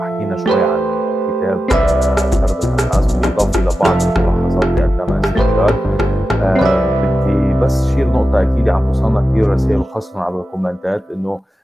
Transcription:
Already playing: F3 F4 A4 E5
0.46 A3 G4 B4
0.51 C5
1.68 C2 C4 B4 D5, kick, cross-stick, low conga, shaker
1.73 E5
1.88 shaker
2.02 shaker
2.17 cross-stick, shaker
2.32 kick, high bongo, shaker
2.48 shaker
2.62 B1, high bongo, shaker
2.79 cross-stick, shaker
2.93 B1, kick, low conga, shaker
3.09 shaker
3.23 cross-stick, low bongo, low conga, shaker
3.40 G1, shaker
3.53 kick, cross-stick, high bongo, shaker
3.70 shaker
3.83 F1 F3 F4 A4, cross-stick, low bongo, shaker
3.88 E5
4.00 shaker
4.16 F1, kick, cross-stick, low conga
4.62 cross-stick
4.77 kick, high bongo
5.08 G1, high bongo
5.24 cross-stick
5.35 A1 A3 G4 B4, kick, low conga
5.40 C5
5.68 cross-stick, low bongo, low conga
5.85 G1
5.99 G1, kick, cross-stick, high bongo
6.30 A1, cross-stick, low bongo
6.56 C4 B4
6.61 C2 D5, low conga
6.65 E5

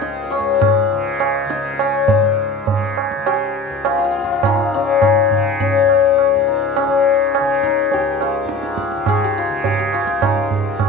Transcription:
Already playing: C#2 G#2 C#3 D#4 F4 A#4 C5 F5 G5
0.01 D#5, tabla te
0.24 D#5
0.30 C#5, tabla na
0.38 G#2
0.60 C5, tabla na, tabla ge
0.92 C#3
1.19 F5, tabla na
1.45 C#3
1.49 D#5, tabla te
1.73 D#5
1.79 C#5, tabla na
2.08 G#2 C5, tabla tin, tabla ge
2.64 C#3, tabla tin, tabla ge
2.97 tabla na
3.11 tabla ke
3.16 C#3
3.26 G4, tabla na
3.70 C#2
3.85 F4, tabla na
3.92 F4
3.98 F4
4.05 F4
4.11 F4
4.18 G#2 F4
4.24 F4
4.32 F4
4.43 D#4, tabla na, tabla ge
4.72 C#3 C#4, tabla te
5.02 D#4, tabla na, tabla ge
5.28 C#3, tabla ge
5.60 C#4, tabla tin, tabla ge
5.82 C#2
5.89 tabla na
6.18 tabla na
6.34 G#2
6.48 D#4
6.76 C#4, tabla na
6.87 C#3
7.35 tabla na
7.40 C#3
7.63 D#4, tabla ke
7.92 C#2 G4, tabla tin
8.21 F4, tabla na
8.44 G#2
8.49 tabla te
8.63 tabla te
8.78 tabla ke
8.92 tabla te
8.97 C#3
9.06 G#4, tabla na, tabla ge
9.24 G4
9.38 F4
9.49 C#3
9.64 G4, tabla tin, tabla ge
9.80 G4
9.93 F4, tabla na
10.02 C#2
10.07 tabla ke
10.22 D#4, tabla na, tabla ge
10.51 G#2, tabla ge
10.79 tabla na, tabla ge

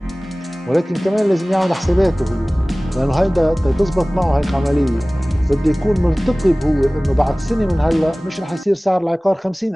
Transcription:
Already playing: F3 C4 D#4
0.09 closed hi-hat
0.23 snare
0.31 closed hi-hat
0.44 shaker
0.53 closed hi-hat
0.75 closed hi-hat
0.96 snare, closed hi-hat, reverse cymbal
1.18 closed hi-hat, shaker
1.40 closed hi-hat
1.53 shaker
1.61 clap, closed hi-hat
1.75 clap, shaker
1.83 F1 D#4, kick, closed hi-hat
2.05 closed hi-hat
2.18 shaker
2.26 closed hi-hat
2.48 D#1, kick, closed hi-hat
2.70 snare, closed hi-hat
2.92 closed hi-hat, shaker
3.13 F1, closed hi-hat
3.35 closed hi-hat
3.57 kick, closed hi-hat
3.70 snare
3.79 D#1, closed hi-hat
3.92 shaker
4.00 closed hi-hat
4.22 kick, closed hi-hat
4.44 C2, snare, closed hi-hat
4.66 closed hi-hat, shaker
4.87 closed hi-hat
5.01 shaker
5.09 closed hi-hat
5.22 shaker
5.31 F1, kick, closed hi-hat
5.53 closed hi-hat
5.66 shaker
5.74 closed hi-hat
5.96 D#1, kick, closed hi-hat
6.18 snare, closed hi-hat
6.39 closed hi-hat, shaker
6.61 F1, closed hi-hat
6.83 closed hi-hat
7.05 kick, closed hi-hat
7.18 snare
7.27 D#1, closed hi-hat
7.40 shaker
7.48 closed hi-hat
7.70 kick, closed hi-hat
7.92 snare, closed hi-hat
8.14 closed hi-hat, shaker
8.35 closed hi-hat
8.48 shaker
8.57 closed hi-hat

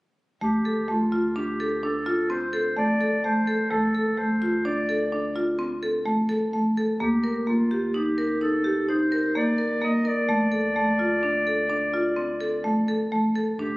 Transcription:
0.41 D2 A3 G4
0.65 A4
0.88 A3 F4
1.12 F4
1.36 D4 G4
1.60 A4
1.83 D4 A4
2.06 F4
2.30 C4 C5
2.53 A4
2.77 A3 D5
3.01 A4
3.24 A3 C5
3.47 A4
3.70 D2 A3 A4
3.95 A4
4.18 A3 C5
4.42 F4
4.65 D4 D5
4.89 A4
5.12 D4
5.36 F4
5.59 C4
5.83 A4
6.06 A3
6.29 A4
6.53 A3
6.77 A4
7.00 D2 A#3 G4
7.24 A#4
7.47 A#3 F4
7.71 G4
7.94 D#4 G4
8.18 A#4
8.41 D#4 A4
8.64 G4
8.89 D#4 C5
9.12 A#4
9.35 A#3 D5
9.58 A#4
9.82 A#3 D#5
10.05 A#4 D5
10.29 D2 A3
10.52 A4
10.76 A3
10.99 F4
11.23 D4
11.47 A4
11.69 D4
11.94 F4
12.16 C4
12.41 A4
12.64 A3
12.88 A4
13.12 A3
13.35 A4
13.58 D2 D4 G4

